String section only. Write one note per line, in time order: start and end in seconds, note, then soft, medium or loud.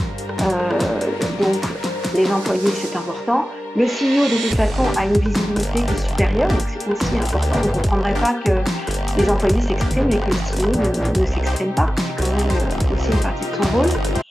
0.00 4.49 G2 medium
0.00 4.49 G3 medium
0.00 4.49 D4 medium
0.00 4.49 A#4 medium
4.53 11.11 A#3 medium
4.53 7.81 D4 medium
4.53 11.11 G4 medium
7.84 11.12 C4 medium
11.15 14.23 C3 medium
11.15 14.23 C4 medium
11.15 14.23 D#4 medium
11.15 14.23 G4 medium